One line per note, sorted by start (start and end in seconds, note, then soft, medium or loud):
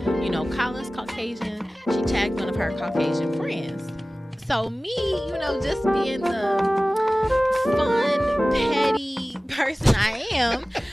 0.05 1.38 G3 medium
0.05 1.38 A#3 medium
0.05 1.38 C4 medium
0.05 1.39 F4 medium
0.05 1.39 A4 medium
1.86 2.86 G3 medium
1.86 2.86 A#3 medium
1.86 2.86 C4 medium
1.86 2.22 F4 medium
1.86 2.22 A4 medium
2.23 2.43 F4 soft
2.23 2.43 A4 soft
2.44 2.59 A4 medium
2.44 2.58 C5 medium
2.59 2.79 A#4 medium
2.59 2.79 D5 medium
2.80 3.15 D5 soft
2.80 3.14 F5 medium
2.95 4.27 E3 medium
2.95 4.28 C4 medium
2.95 4.28 D4 medium
2.95 4.28 A#4 medium
4.97 5.12 A4 soft
4.97 5.12 C5 medium
5.12 5.32 A#4 soft
5.12 5.32 D5 medium
5.33 5.47 C5 soft
5.33 5.48 E5 medium
5.49 5.68 A4 medium
5.49 5.68 C5 medium
5.69 6.04 G4 soft
5.69 6.03 A#4 medium
5.84 7.16 G3 medium
5.84 5.92 A3 soft
5.84 7.17 C4 medium
5.84 7.17 F4 medium
5.84 6.02 G4 medium
5.84 7.17 A4 medium
5.90 7.20 A#3 medium
6.22 6.31 F4 medium
6.43 6.95 G4 medium
6.94 7.29 A4 medium
7.30 7.67 C5 medium
7.65 8.35 G3 medium
7.65 8.36 A#3 medium
7.65 8.38 C4 medium
7.65 8.38 F4 medium
7.65 7.73 G#4 medium
7.65 7.88 D5 loud
7.73 8.37 A4 medium
7.87 8.04 A#4 medium
8.03 8.40 D5 loud
8.37 8.97 G3 medium
8.37 8.45 A#3 medium
8.37 8.97 E4 medium
8.37 8.97 A4 medium
8.37 8.61 C5 medium
8.44 8.97 C4 medium
8.59 8.74 A#4 medium
8.75 8.97 A4 medium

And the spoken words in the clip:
you know, Colin's Caucasian, she tagged one of her Caucasian friends. So me, you know, just being the fun, petty person I am,